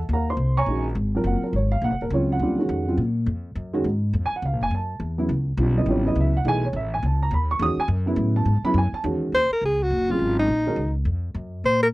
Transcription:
0.09 D#2
0.13 A#4 F5 F#5 A#5
0.30 C5 C6
0.37 C2
0.57 C#5 G#5 A#5 C#6
0.66 A#1 D#3 G#3 C#4 F#4
0.95 G#1
1.15 F#3 C4 F4 A#4
1.24 F#1 F#5
1.41 A#4, muted upright bass stroke
1.53 G#1 C#5
1.72 F5
1.82 A#1 F#5
1.91 F#1
2.01 D#1 A#4
2.10 C#2 C#3 F#3 C4 F4 C#5
2.32 F#5
2.39 D#2 D3 G3 C4 F4
2.58 D#3 G#3 C#4 F#4
2.69 F2
2.88 C#3 F#3 C4 F4
2.97 A#2
3.26 F2
3.55 F#2
3.73 D#3 G#3 C#4 F#4
3.84 G#2
4.13 F2
4.26 G#5
4.32 muted upright bass stroke
4.36 F#5
4.42 C#2 F5
4.53 A#1
4.61 F#1 G#5
4.71 F#2
4.75 A5
5.00 E2
5.18 C#3 F#3 B3 E4
5.29 C#2
5.57 B1 D3 G3 C4 F4
5.77 C#3 F#3 B3 E4 D#5
5.86 A1 D3 G3 C4 F4
5.90 C#5
6.05 C#3 F#3 B3 E4 D#5
6.15 C#2
6.20 E5
6.37 F#5
6.45 B1 E3 A3 D#4 G#4 G#5
6.65 C#5
6.73 A1 E5
6.94 G#5
7.03 C#2 A5
7.23 A#5
7.31 D#2 B5
7.51 C#6
7.59 E2 D#3 G#3 C#4 F#4 D#6
7.77 G#5, muted upright bass stroke
7.88 F#2
8.06 C#3 F#3 B3 E4
8.16 A2
8.36 A5
8.45 G#2
8.63 C#3 F#3 B3 E4 B5, muted upright bass stroke
8.74 F#2 G#5
8.92 A5, muted upright bass stroke
9.04 E2 D#3 G#3 C#4 F#4
9.32 D#2 C5
9.50 A#4, muted upright bass stroke
9.61 C#2 G#4
9.83 F#4
9.90 F#1
10.09 C#3 F#3 C4 F4 G#4
10.19 G#1
10.39 D#4
10.48 A#1
10.66 D#3 G#3 C#4 F#4 A#4
10.76 C#2
11.05 F2
11.35 F#2
11.64 A#2 C5
11.83 A#4

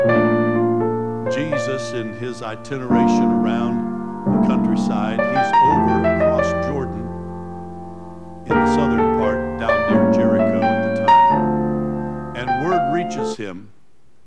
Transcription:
Already playing: C3
0.04 A#2 F3
0.09 A3 D5
0.15 D4
0.55 F4
0.80 A4
1.26 C5
1.52 D5
2.90 G2 D3 A#3 F4
4.26 C2 G2
4.30 D3 A3 A#3
4.36 E4
5.19 D5
5.36 G5
5.53 A#5
5.65 F2 E3
5.70 A3 A5
5.76 G4
5.88 G5
6.04 E5
6.20 D#5
6.38 D5
8.50 E2 D3 A#3 A#4
8.55 G4
8.98 A4
9.22 C5
9.69 D5
9.88 A2 G3 A#3
9.93 C#4 C#5
10.39 E5
10.62 G5
11.08 A#5
11.29 D2 D3 F3 A5
11.34 C4
12.47 G5
12.72 F5
13.18 A4

